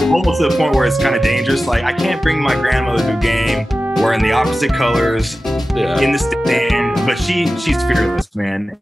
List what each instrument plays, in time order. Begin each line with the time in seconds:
0.01 steel-string acoustic guitar C4 D#4 G#4
0.23 upright bass D#2, flugelhorn C5, kick, snare
0.49 steel-string acoustic guitar C4 D#4 G#4, snare, hi-hat pedal
0.68 flugelhorn D#5
0.73 upright bass C#2, flugelhorn C#5, kick, snare
0.99 upright bass A#2, steel-string acoustic guitar C#4 F4 G#4, snare, hi-hat pedal
1.23 upright bass G#2, kick, snare
1.36 snare
1.49 upright bass F2, steel-string acoustic guitar C#4 F4 G#4, flugelhorn F4, snare, hi-hat pedal
1.61 snare
1.73 upright bass F2, kick
1.79 flugelhorn F4
1.98 steel-string acoustic guitar C4 F4 G#4, snare
2.03 flugelhorn G4
2.11 snare
2.23 upright bass C2, flugelhorn G#4, kick
2.48 steel-string acoustic guitar C4 F4 G#4, snare
2.72 upright bass C2, flugelhorn G4, kick
2.97 steel-string acoustic guitar C4 E4 G4, flugelhorn F4, snare
3.21 upright bass G#1, flugelhorn E4, kick, snare
3.46 steel-string acoustic guitar C4 E4 G4, flugelhorn G#4, snare
3.71 upright bass G1, flugelhorn G4, kick
3.96 steel-string acoustic guitar B3 D4 G4, snare
4.20 upright bass D2, flugelhorn A4, kick
4.44 steel-string acoustic guitar B3 D4 G4, flugelhorn B4, snare
4.69 upright bass C2, flugelhorn E5, kick
4.93 steel-string acoustic guitar C4 E4 G4, snare
5.19 upright bass A#1, kick, snare
5.31 snare
5.44 upright bass C2, steel-string acoustic guitar C4 E4 G4, flugelhorn E4, snare
5.58 snare
5.70 upright bass C2, flugelhorn G4, kick
5.95 steel-string acoustic guitar C4 E4 G4, snare
6.20 upright bass C2, flugelhorn A#4, kick
6.45 steel-string acoustic guitar C4 E4 G4, snare
6.70 upright bass A#1, flugelhorn G#4, kick
6.95 steel-string acoustic guitar A#3 C#4 F4, flugelhorn G4, snare
7.15 flugelhorn G4
7.20 upright bass G2, flugelhorn F4, kick, snare
7.45 steel-string acoustic guitar A#3 C#4 F4, flugelhorn E4, snare
7.69 upright bass C2, flugelhorn F4, kick
7.94 steel-string acoustic guitar G3 C4 F4, snare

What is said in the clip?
almost to the point where it's kind of dangerous. Like I can't bring my grandmother to a game wearing the opposite colors Yeah. in the stand, but she she's fearless, man.